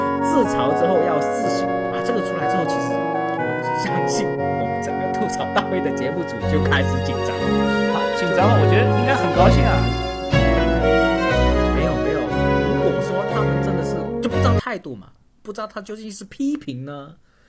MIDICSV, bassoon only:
0, 0, Header, 1, 2, 480
1, 0, Start_track
1, 0, Key_signature, 6, "major"
1, 0, Tempo, 490998
1, 432, Time_signature, 4, 2, 24, 8
1, 3792, Tempo, 504202
1, 7152, Tempo, 487805
1, 11472, Tempo, 502092
1, 14145, End_track
2, 0, Start_track
2, 0, Title_t, "Bassoon"
2, 0, Program_c, 0, 70
2, 0, Note_on_c, 0, 54, 51
2, 380, Note_off_c, 0, 54, 0
2, 434, Note_on_c, 0, 56, 51
2, 857, Note_off_c, 0, 56, 0
2, 906, Note_on_c, 0, 56, 56
2, 1336, Note_off_c, 0, 56, 0
2, 1396, Note_on_c, 0, 46, 57
2, 1820, Note_off_c, 0, 46, 0
2, 1864, Note_on_c, 0, 46, 58
2, 2291, Note_off_c, 0, 46, 0
2, 2344, Note_on_c, 0, 46, 60
2, 2770, Note_off_c, 0, 46, 0
2, 2829, Note_on_c, 0, 46, 60
2, 3252, Note_off_c, 0, 46, 0
2, 3309, Note_on_c, 0, 47, 58
2, 3733, Note_off_c, 0, 47, 0
2, 3793, Note_on_c, 0, 49, 51
2, 4214, Note_off_c, 0, 49, 0
2, 4269, Note_on_c, 0, 54, 43
2, 4694, Note_off_c, 0, 54, 0
2, 4751, Note_on_c, 0, 54, 44
2, 5099, Note_off_c, 0, 54, 0
2, 5226, Note_on_c, 0, 54, 43
2, 5656, Note_off_c, 0, 54, 0
2, 5709, Note_on_c, 0, 54, 37
2, 6142, Note_off_c, 0, 54, 0
2, 6212, Note_on_c, 0, 58, 41
2, 8077, Note_off_c, 0, 58, 0
2, 8114, Note_on_c, 0, 59, 56
2, 9065, Note_on_c, 0, 54, 61
2, 9080, Note_off_c, 0, 59, 0
2, 10012, Note_off_c, 0, 54, 0
2, 10018, Note_on_c, 0, 54, 59
2, 10466, Note_off_c, 0, 54, 0
2, 10504, Note_on_c, 0, 54, 65
2, 10973, Note_off_c, 0, 54, 0
2, 10979, Note_on_c, 0, 54, 54
2, 11458, Note_off_c, 0, 54, 0
2, 11466, Note_on_c, 0, 54, 56
2, 11802, Note_off_c, 0, 54, 0
2, 11944, Note_on_c, 0, 54, 46
2, 12416, Note_off_c, 0, 54, 0
2, 12425, Note_on_c, 0, 54, 51
2, 12908, Note_on_c, 0, 53, 47
2, 12923, Note_off_c, 0, 54, 0
2, 13631, Note_off_c, 0, 53, 0
2, 13872, Note_on_c, 0, 58, 50
2, 14145, Note_off_c, 0, 58, 0
2, 14145, End_track
0, 0, End_of_file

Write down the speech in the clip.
自嘲之后要自省啊！这个出来之后，其实我相信我们整个吐槽大会的节目组就开始紧张了。啊，紧张吗？我觉得应该很高兴啊。没有没有，如果说他们真的是就不知道态度嘛，不知道他究竟是批评呢，